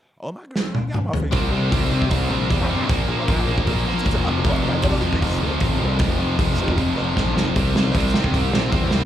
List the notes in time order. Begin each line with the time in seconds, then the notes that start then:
0.56 snare
0.75 high tom
0.94 mid tom
1.13 floor tom
1.31 C2 C3 G3 C4, kick, open hi-hat
1.50 C2 C3 G3 C4
1.70 C2 C3 G3 C4, kick, open hi-hat
1.90 C3 G3 C4
2.02 kick
2.09 C2 C3 G3 C4, kick, open hi-hat
2.29 A#1 C3 G3 C4
2.49 E2 C3 G3 C4, kick, open hi-hat
2.70 G1 C3 G3 C4
2.88 A#1 A#2 F3 A#3, kick, open hi-hat
3.07 A#1 A#2 F3 A#3
3.27 A#1 A#2 F3 A#3, kick, open hi-hat
3.46 A#1 A#2 F3 A#3
3.58 kick
3.65 A#1 A#2 F3 A#3, kick, open hi-hat
3.85 A#2 F3 A#3
4.04 E1 A#2 F3 A#3, kick, open hi-hat
4.24 F1 F2 C3 F3
4.43 F1 F2 C3 F3, kick, open hi-hat
4.62 F1 F2 C3 F3
4.82 F1 F2 C3 F3, kick, open hi-hat
5.00 F2 C3 F3
5.13 kick
5.21 F1 F2 C3 F3, kick, open hi-hat
5.39 D2 F2 C3 F3
5.59 A1 F2 C3 F3, kick, open hi-hat
5.79 C2 F2 C3 F3
5.98 F1 F2 C3 F3, kick, open hi-hat
6.18 F1 F2 C3 F3
6.37 F1 F2 C3 F3, kick, open hi-hat
6.57 F1 F2 C3 F3
6.68 kick
6.76 F1 F2 C3 F3, kick, open hi-hat
6.95 F2 C3 F3
7.15 A#1 F2 C3 F3, kick, snare
7.34 F1 F2 C3 F3, snare
7.56 C2 C3 G3 C4, kick, open hi-hat
7.74 C2 C3 G3 C4, snare
7.94 C2 C3 G3 C4, kick, open hi-hat
8.13 C3 G3 C4, snare
8.24 kick
8.31 C2 C3 G3 C4, kick, open hi-hat
8.51 A#1 C3 G3 C4, snare
8.70 E2 C3 G3 C4, kick, open hi-hat
8.89 C2 C3 G3 C4, snare